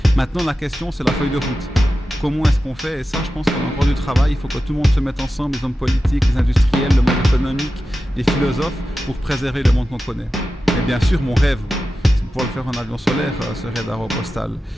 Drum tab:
HH |x-x-x-x-x-x-x-|x-x-x-x-x-x-x-|x-x-x-x-x-x-x-|x-x-x-x-x-x-x-|
SD |------o-o-o---|----o-o-------|-----------o-o|------o-------|
BD |o---------o---|o-------o-o---|o-----ooooo-o-|o-------------|

HH |x-x-x-x-x-x-x-|x-x-x-x-x-x-x-|
SD |----o-o-----o-|--o---o-----o-|
BD |o-------o-o---|o-------------|